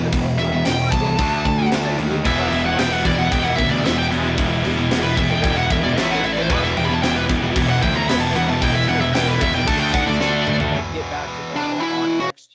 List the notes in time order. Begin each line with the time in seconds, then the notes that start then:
0.00 E2 B2
0.13 E1 E2 B2, kick, crash
0.38 E1 E2 B2 E5, crash
0.53 E2 B2
0.65 E1 E2 B2 G5, snare, crash
0.92 C2 E2 B2 A5, kick, crash
1.05 E2 B2
1.18 D2 D3 A3 D4, kick, crash
1.45 D2 D3 A3, kick, crash
1.58 D3 A3
1.72 D2 D3 A3 D4, snare, crash
1.97 D#2 D3 A3, crash
2.11 D3 A3
2.24 E1 E2 B2 E3 G3 B3 E4 E5, kick, crash
2.51 E1 E2 B2, crash
2.65 E2 B2 F#5
2.77 E1 E2 B2 E3 G3 B3 E4 G5, snare, crash
2.93 F#5
3.04 E1 E2 B2 E3 G3 B3 E4 D5, kick, crash
3.18 E2 B2 F#5
3.31 E1 E2 B2 E3 G3 B3 E4 G5, kick, crash
3.44 F#5
3.56 D2 E2 B2 E5, kick, crash
3.69 E2 B2 D5
3.84 E1 E2 B2 E3 G3 B3 E4 E5, snare, crash
3.97 G5
4.10 E1 E2 B2 E3 G3 B3 E4, crash
4.24 E2 B2
4.37 E1 E2 B2 E3 G3 B3 E4, kick, crash
4.63 E1 E2 B2, crash
4.76 E2 B2
4.91 E1 E2 B2 E3 G3 B3 E4, snare, crash
5.03 B4
5.16 E1 E2 B2 E3 G3 B3 E4 E5, kick, crash
5.30 E2 B2 G5
5.43 E1 E2 B2 E3 G3 B3 E4 G5, kick, crash
5.57 F#5
5.70 E1 E2 B2 E5, kick, crash
5.84 E2 B2 D5
5.96 A1 A2 E3 A3 E4 E5, snare, crash
6.11 F#5
6.22 A1 A2 E3 A3 E4 E5, crash
6.32 D5
6.37 A2 E3
6.42 C5
6.49 E1 E2 B2 E3 G3 B3 E4 B4, kick, crash
6.64 E5
6.77 E1 E2 B2 G5, crash
6.85 B5
6.90 E2 B2 A5
7.02 E1 E2 B2 E3 G3 B3 E4 G5, snare, crash
7.16 B4
7.28 E1 E2 B2 E3 G3 B3 E4, kick, crash
7.44 E2 B2
7.55 E1 E2 B2 E3 G3 B3 E4, kick, crash
7.70 F#5
7.82 D2 E2 B2 G5, kick, crash
7.96 E2 B2 A#5
8.09 E1 E2 B2 E3 G3 B3 E4 B5, snare, crash
8.21 A5
8.35 E1 E2 B2 E3 G3 B3 E4 F#5, crash
8.49 E2 B2 A5
8.61 E1 E2 B2 E3 G3 B3 E4 G5, kick, crash
8.75 E5
8.88 E1 E2 B2 F#5, crash
9.01 E2 B2 E5
9.13 E1 E2 B2 E3 G3 B3 E4 G5, snare, crash
9.28 B4
9.40 E1 E2 B2 E3 G3 B3 E4 E5, kick, crash
9.54 E2 B2 G5
9.67 D2 D3 A3 D4 A4 A5, kick, crash
9.79 G5
9.93 D2 D3 A3 F#5, kick, crash
10.06 D3 A3 D5
10.20 D2 D3 A3 D4 A4, snare
10.47 D2 D3 A3 D4 A4, mid tom
10.60 D3 A3, floor tom
10.74 E2 B2 E3
11.00 E2 B2 E3
11.26 E2 B2 E3
11.53 E2 B2 E3 D4
11.79 E2 B2 E3 E4
12.05 E2 B2 E3
12.20 F#4